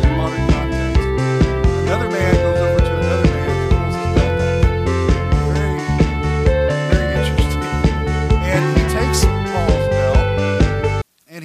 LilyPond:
<<
  \new Staff \with { instrumentName = "Lead electric guitar" } { \time 4/4 \key d \dorian \tempo 4 = 131 e'4 e'4 g'8 g'4. | a'4 c''4 b'4 a'8 g'8 | a'4 b'4 a'8 g'8 a'8. r16 | r4 a'4 c''8 d''8 d''8 b'8 |
a'2 r8 fis'4. | a'4 c''4 b'4 a'8 a'8 | }
  \new Staff \with { instrumentName = "Clean electric guitar" } { \time 4/4 \key d \dorian <c c' e' a'>8 e'8 a'8 e'8 a'8 c'8 e'8 f8 | <f a'>8 f'8 a'8 f'8 a'8 c'8 f'8 a'8 | <f a'>8 f'8 a'8 f'8 a'8 c'8 f'8 d8 | <d a'>8 fis'8 a'8 fis'8 a'8 c'8 fis'8 a'8 |
<d a'>8 fis'8 a'8 fis'8 a'8 c'8 e'16 fis'16 a'8 | <g a'>8 g'8 a'8 g'8 a'8 d'8 g'8 a'8 | }
  \new Staff \with { instrumentName = "Fingered electric bass" } { \clef bass \time 4/4 \key d \dorian c,8 r16 c,16 c,8 c,8 c,8 c8 c,8 f,,8~ | f,,8 r16 f,,16 f,,8 f,,8 f,,8 f,8 f,,8 f,,8 | f,,8 r16 f,,16 f,,8 f,,8 f,,8 f,8 f,,8 d,8~ | d,8 r16 d,16 d,8 d,8 d,8 d8 d,8 d,8 |
d,8 r16 d,16 d,8 d,8 d,8 d8 d,8 d,8 | g,,8 r16 g,,16 g,,8 g,,8 g,,8 g,8 g,,8 g,,8 | }
  \new DrumStaff \with { instrumentName = "Drums" } \drummode { \time 4/4 <hh bd>8 hho8 <hh bd sn>8 hho8 <hh bd>8 hho8 <hh bd sn>8 <hho bd>8 | hh8 hho8 <hh bd sn>8 hho8 <hh bd>8 hho8 <hh bd sn>8 hho8 | <hh bd>8 hho8 <hh bd sn>8 hho8 <hh bd>8 hho8 <hh bd sn>8 <hho bd>8 | hh8 hho8 <hh bd sn>8 hho8 <hh bd>8 hho8 <hh bd sn>8 hho8 |
<hh bd>8 hho8 <hh bd sn>8 hho8 <hh bd>8 hho8 <hh bd sn>8 hho8 | <hh bd>8 hho8 <hh bd sn>8 hho8 <hh bd>8 hho8 <hh bd sn>8 hho8 | }
>>